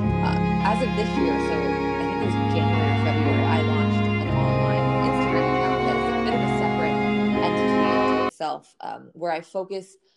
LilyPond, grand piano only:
\new Staff \with { instrumentName = "Grand piano" } { \time 4/4 \key des \major \tempo 4 = 58 des,4 <des' f' aes'>4 aes,4 <des' f' aes'>4 | c,4 <ees' ges' aes'>4 c4 <ees' ges' aes'>4 | }